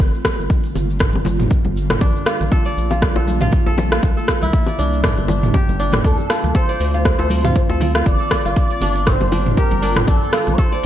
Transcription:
0.00 analog synth bass G1, ambient pad D3 G3 A#3 F4, kick, shaker
0.14 shaker
0.25 kick, cross-stick, low bongo, muted conga, shaker
0.38 analog synth bass G1, high conga, shaker
0.50 kick, shaker
0.64 muted conga, shaker
0.75 analog synth bass G1, low bongo, low conga, shaker
0.90 shaker
0.99 kick, cross-stick, mid tom, muted conga, shaker
1.13 analog synth bass G1, low bongo, high conga
1.25 high bongo, high conga, low conga, shaker
1.40 mid tom, high conga, shaker
1.50 kick, muted conga, shaker
1.65 analog synth bass G1, low bongo, high conga
1.77 shaker
1.90 cross-stick, mid tom, high bongo, muted conga, high conga, shaker
2.01 analog synth bass A#1, ambient pad A3 A#3 F4, kora D4, kick, low bongo, shaker
2.16 shaker
2.26 kora F4, cross-stick, muted conga, shaker
2.41 analog synth bass A#1, high conga, low conga, shaker
2.52 kora A4, kick, low bongo, shaker
2.65 kora D5, muted conga, shaker
2.77 analog synth bass A#1, shaker
2.91 kora F4, low bongo, shaker
3.02 kick, cross-stick, muted conga, high conga, shaker
3.16 analog synth bass A#1, kora A4, high bongo
3.27 high conga, shaker
3.41 kora F4, mid tom, low bongo, low conga, shaker
3.52 kick, muted conga, high conga, shaker
3.66 analog synth bass A#1, kora A4, high bongo
3.78 high bongo, low bongo, high conga, low conga, shaker
3.92 kora F4, cross-stick, muted conga, shaker
4.03 analog synth bass C2, ambient pad C3 G3 E4, kick, shaker
4.17 kora A4, shaker
4.27 kick, cross-stick, low bongo, muted conga, shaker
4.42 analog synth bass C2, kora E4, high conga, low conga, shaker
4.53 kick, shaker
4.67 kora D5, low bongo, muted conga, shaker
4.78 analog synth bass C2, kora D4, low conga, shaker
4.93 shaker
5.04 kora D4, kick, cross-stick, mid tom, muted conga, shaker
5.18 analog synth bass G1, low bongo, high conga, shaker
5.28 kora D4, high bongo, high conga, low conga, shaker
5.43 mid tom, high conga, shaker
5.54 kora G4, kick, low bongo, muted conga, shaker
5.68 analog synth bass G1, high conga, shaker
5.80 kora D4, shaker
5.93 cross-stick, mid tom, high bongo, muted conga, high conga, shaker
6.04 analog synth bass D2, ambient pad D3 A3 C4 F4, kora D4, analog synth lead A4, kick, closed hi-hat, shaker
6.18 low bongo, shaker
6.30 kora F4, cross-stick, open hi-hat, muted conga, shaker
6.44 analog synth bass D2, closed hi-hat, high conga, low conga, shaker
6.55 kora A4, analog synth lead C5, kick, closed hi-hat, low bongo, shaker
6.69 kora D5, closed hi-hat, muted conga, shaker
6.80 analog synth bass D2, open hi-hat, shaker
6.94 kora F4, closed hi-hat, shaker
7.05 analog synth lead C5, kick, cross-stick, closed hi-hat, low bongo, muted conga, high conga, shaker
7.19 analog synth bass D2, kora A4, closed hi-hat, high bongo
7.30 open hi-hat, high conga, shaker
7.44 kora F4, mid tom, low bongo, low conga, shaker
7.56 kick, closed hi-hat, muted conga, high conga, shaker
7.69 analog synth bass D2, kora A4, closed hi-hat, high bongo
7.80 open hi-hat, high bongo, high conga, low conga, shaker
7.95 kora F4, cross-stick, closed hi-hat, low bongo, muted conga, shaker
8.06 analog synth bass G1, ambient pad G3 A#3 F4, analog synth lead D5, kick, closed hi-hat, shaker
8.20 kora A4, shaker
8.31 kick, cross-stick, open hi-hat, low bongo, muted conga, shaker
8.45 analog synth bass G1, kora F4, closed hi-hat, high conga, shaker
8.56 analog synth lead D5, kick, closed hi-hat, shaker
8.70 kora D5, closed hi-hat, muted conga, shaker
8.81 analog synth bass G1, kora D4, open hi-hat, low bongo, low conga, shaker
8.96 closed hi-hat, shaker
9.06 kora C4, analog synth lead C5, kick, cross-stick, closed hi-hat, mid tom, muted conga, shaker
9.21 analog synth bass G1, closed hi-hat, low bongo, high conga
9.31 kora D4, open hi-hat, high bongo, high conga, low conga, shaker
9.46 mid tom, high conga, shaker
9.57 kora G4, analog synth lead A#4, kick, closed hi-hat, muted conga, shaker
9.71 analog synth bass G1, closed hi-hat, low bongo, high conga
9.82 kora D4, open hi-hat, shaker
9.96 cross-stick, closed hi-hat, mid tom, high bongo, muted conga, high conga, shaker
10.07 analog synth bass A#1, ambient pad D3 A3 A#3, kora D4, analog synth lead A4, kick, closed hi-hat, low bongo, shaker
10.22 shaker
10.33 kora F4, cross-stick, open hi-hat, muted conga, shaker
10.47 analog synth bass A#1, closed hi-hat, high conga, low conga, shaker
10.52 analog synth lead D5
10.58 kora A4, analog synth lead C5, kick, closed hi-hat, low bongo, shaker
10.72 kora D5, closed hi-hat, muted conga, shaker

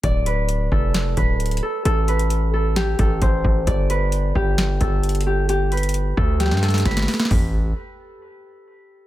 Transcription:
0.03 808-style bass D1, harp D5, kick, closed hi-hat
0.26 harp B4, closed hi-hat
0.49 closed hi-hat
0.72 808-style bass F1, harp A4, kick
0.94 snare, closed hi-hat
1.17 808-style bass D1, harp B4, kick, closed hi-hat
1.40 closed hi-hat
1.46 closed hi-hat
1.51 closed hi-hat
1.57 closed hi-hat
1.63 harp A4
1.85 808-style bass A1, harp A4, closed hi-hat
2.08 harp B4, closed hi-hat
2.19 closed hi-hat
2.30 closed hi-hat
2.54 harp A4
2.76 harp G4, snare, closed hi-hat
2.99 808-style bass A1, harp A4, kick, closed hi-hat
3.22 808-style bass A1, harp C5, kick, closed hi-hat
3.44 808-style bass A1, kick
3.67 808-style bass G1, harp D5, kick, closed hi-hat
3.90 harp B4, closed hi-hat
4.12 closed hi-hat
4.35 808-style bass G1, harp G4, kick
4.58 snare, closed hi-hat
4.81 808-style bass G1, harp A4, kick, closed hi-hat
5.03 closed hi-hat
5.09 closed hi-hat
5.15 closed hi-hat
5.21 closed hi-hat
5.26 harp G4
5.49 harp G4, closed hi-hat
5.72 harp B4, closed hi-hat
5.77 closed hi-hat
5.83 closed hi-hat
5.89 closed hi-hat
5.94 closed hi-hat
6.17 808-style bass D2, harp A4, kick
6.40 harp G4, snare, closed hi-hat
6.46 snare
6.51 808-style bass G2, snare
6.57 snare
6.63 harp A4, snare, closed hi-hat
6.68 snare, closed hi-hat
6.74 snare, closed hi-hat
6.80 snare
6.85 808-style bass G1, harp B4, kick, snare, closed hi-hat
6.91 snare
6.97 snare, closed hi-hat
7.02 snare
7.08 snare, open hi-hat
7.14 snare
7.20 snare
7.25 snare
7.31 808-style bass A1, kick, floor tom, open hi-hat

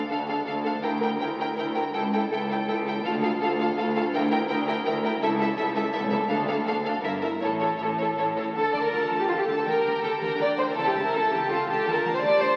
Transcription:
0.10 cello section D2, double bass section D2, viola section D4, violin section A4 F5
0.28 viola section D4, violin section A4 F5
0.45 cello section D2, double bass section D2, viola section D4, violin section A4 F5
0.64 viola section D4, violin section A4 F5
0.83 cello section D2, double bass section D2, viola section E4, violin section A#4 G5
1.01 viola section E4, violin section A#4 G5
1.20 cello section D2, double bass section D2, viola section E4, violin section A#4 G5
1.39 viola section E4, violin section A#4 G5
1.57 cello section D2, double bass section D2, viola section E4, violin section A#4 G5
1.74 viola section E4, violin section A#4 G5
1.93 cello section C#2, double bass section C#2, viola section E4, violin section A4 G5
2.12 viola section E4, violin section A4 G5
2.31 cello section C#2, double bass section C#2, viola section E4, violin section A4 G5
2.50 viola section E4, violin section A4 G5
2.68 cello section C#2, double bass section C#2, viola section E4, violin section A4 G5
2.85 viola section E4, violin section A4 G5
3.03 cello section D2, double bass section D2, viola section F4, violin section A4 F5
3.21 viola section F4, violin section A4 F5
3.40 cello section D2, double bass section D2, viola section F4, violin section A4 F5
3.58 viola section F4, violin section A4 F5
3.77 cello section D2, double bass section D2, viola section F4, violin section A4 F5
3.95 viola section F4, violin section A4 F5
4.13 double bass section D2, cello section D2, viola section E4, violin section A#4 G5
4.30 viola section E4, violin section A#4 G5
4.48 double bass section D2, cello section D2, viola section E4, violin section A#4 G5
4.67 viola section E4, violin section A#4 G5
4.85 cello section D2, double bass section D2, viola section E4, violin section A#4 G5
5.03 viola section E4, violin section A#4 G5
5.22 double bass section C#2, cello section C#2, viola section E4, violin section A4 E5
5.39 viola section E4, violin section A4 E5
5.57 cello section C#2, double bass section C#2, viola section E4, violin section A4 E5
5.75 viola section E4, violin section A4 E5
5.93 cello section C#2, double bass section C#2, viola section E4, violin section A4 E5
6.10 viola section E4, violin section A4 E5
6.29 double bass section D2, cello section D2, viola section D4, violin section A4 F5
6.47 viola section D4, violin section A4 F5
6.67 double bass section D2, cello section D2, viola section D4, violin section A4 F5
6.85 viola section D4, violin section A4 F5
7.03 double bass section G1, cello section G2, viola section E4, violin section A#4 E5
7.22 viola section E4, violin section A#4 E5
7.41 double bass section A1, cello section A2, viola section E4, violin section A4 C#5
7.60 viola section E4, violin section A4 C#5
7.78 double bass section A1, cello section A2, viola section E4, violin section C#5
7.83 violin section A4
7.98 viola section E4, violin section A4 C#5
8.17 double bass section A1, cello section A2, viola section E4, violin section A4 C#5
8.36 viola section E4, violin section A4 C#5
8.55 double bass section D2, cello section D3, violin section A4 A5
8.73 double bass section D2, cello section D3, violin section D5 A5
8.82 violin section A#4
8.92 double bass section D2, cello section D3, viola section F4, violin section A5
9.01 violin section A4
9.10 double bass section D2, cello section D3, violin section A5
9.19 violin section G4
9.28 double bass section D2, cello section D3, violin section F4 A5, viola section A4
9.38 violin section G4
9.47 double bass section D2, cello section D3, violin section A5
9.57 violin section A4
9.65 double bass section D2, cello section D3, viola section G4, violin section A#4 G5
9.84 double bass section D2, cello section D3, violin section G5
10.02 double bass section D2, cello section D3, violin section A4 G5
10.20 double bass section D2, cello section D3, violin section A#4 G5
10.38 double bass section D2, cello section D3, viola section D4, violin section D5 G5
10.57 double bass section D2, cello section D3, violin section C5 G5
10.67 violin section A#4
10.75 double bass section C#2, cello section C#3, viola section E4, violin section A4 A5
10.86 violin section G4
10.94 double bass section C#2, cello section C#3, violin section A5
11.04 violin section A#4
11.12 double bass section C#2, cello section C#3, violin section A4 A5
11.30 double bass section C#2, cello section C#3, violin section G4 A5
11.49 double bass section C#2, cello section C#3, violin section F4 A5, viola section A4
11.68 double bass section C#2, cello section C#3, violin section G4 A5
11.86 double bass section D2, cello section D3, viola section F4, violin section A4 A5
11.94 violin section A#4
12.04 double bass section D2, cello section D3, violin section A5
12.14 violin section C5
12.22 double bass section D2, cello section D3, viola section G4, violin section D5 A5
12.39 double bass section D2, cello section D3, violin section C5 A5

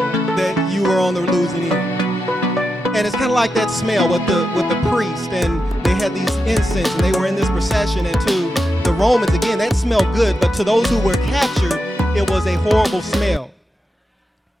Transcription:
Already playing: string section C#3 E3 A3 E4 A4
0.00 steel pan B4
0.13 synth pluck E3 A3 C#4 A4
0.28 steel pan A4
0.56 synth pluck E3 A3 C#4 A4
0.85 string section B2 D3 F#3 D4 F#4, synth pluck F#3 B3 D4 B4, steel pan B4
1.28 synth pluck F#3 B3 D4 B4, steel pan C#5
1.71 synth pluck F#3 B3 D4 B4, steel pan D5
1.99 synth pluck F#3 B3 D4 B4
2.28 steel pan B4
2.42 synth pluck F#3 B3 D4 B4
2.57 steel pan D5
2.85 synth pluck F#3 B3 D4 B4, steel pan B4
3.13 string section B2 E3 B3 E4 G#4, synth pluck G#3 B3 E4 B4, steel pan B4
3.56 synth pluck G#3 B3 E4 B4, steel pan G#4
3.99 synth pluck G#3 B3 E4 B4, steel pan E4
4.28 synth pluck G#3 B3 E4 B4, steel pan G#4
4.57 steel pan E4
4.70 synth pluck G#3 B3 E4 B4
4.85 steel pan G#4
5.42 808-style bass F#1, string section C#3 F#3 A3 F#4, synth pluck F#3 A3 C#4 G#4, steel pan A4, kick, closed hi-hat
5.71 high bongo
5.85 808-style bass A1, synth pluck F#3 A3 C#4 G#4, steel pan B4, kick
6.00 closed hi-hat
6.27 808-style bass C#2, synth pluck F#3 A3 C#4 G#4, steel pan C#5, cross-stick, snare
6.57 808-style bass F#1, synth pluck F#3 A3 C#4 G#4, kick, closed hi-hat
6.71 high bongo
6.84 steel pan A4, cross-stick, snare
6.99 synth pluck F#3 A3 C#4 G#4, kick
7.14 steel pan C#5, closed hi-hat, high bongo
7.42 808-style bass A1, synth pluck F#3 A3 C#4 G#4, steel pan A4, high bongo, low bongo
7.71 808-style bass A1, synth pluck E3 A3 C#4 A4, string section E3 E4 A4, steel pan A4, kick, closed hi-hat
8.00 high bongo
8.14 808-style bass A1, synth pluck E3 A3 C#4 A4, steel pan B4, kick
8.27 cross-stick, snare, closed hi-hat
8.56 808-style bass E2, synth pluck E3 A3 C#4 A4, steel pan C#5, cross-stick, snare
8.85 808-style bass A1, synth pluck E3 A3 C#4 A4, steel pan A4, kick, closed hi-hat
8.99 high bongo
9.14 steel pan B4
9.28 synth pluck E3 A3 C#4 A4, kick
9.42 steel pan A4, snare, closed hi-hat, high bongo
9.71 808-style bass B1, kick, high bongo, low bongo
9.99 808-style bass B1, string section D3 F#3 B3 F#4 B4, synth pluck F#3 B3 D4 B4, steel pan A4, kick, closed hi-hat
10.28 high bongo
10.42 808-style bass D2, synth pluck F#3 B3 D4 B4, steel pan B4, kick
10.57 closed hi-hat
10.84 808-style bass F#1, synth pluck F#3 B3 D4 B4, steel pan C#5, cross-stick, snare
11.14 808-style bass B1, synth pluck F#3 B3 D4 B4, kick, closed hi-hat
11.28 high bongo
11.42 steel pan B4, cross-stick, snare
11.56 synth pluck F#3 B3 D4 B4, kick
11.71 steel pan D5, closed hi-hat, high bongo
11.99 808-style bass D2, synth pluck F#3 B3 D4 B4, steel pan B4, high bongo, low bongo
12.28 808-style bass E2, string section E3 G#3 G#4, synth pluck G#3 B3 E4 B4, steel pan G#4, kick, closed hi-hat
12.57 high bongo
12.71 808-style bass E2, synth pluck G#3 B3 E4 B4, steel pan B4, kick
12.85 cross-stick, snare, closed hi-hat
13.13 808-style bass B1, synth pluck G#3 B3 E4 B4, steel pan C#5, cross-stick, snare, low bongo

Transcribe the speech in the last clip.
that you were on the losing end. And it's kind of like that smell with the, with the priest, and they had these incense, and they were in this procession. And to the Romans, again, that smelled good, but to those who were captured, it was a horrible smell.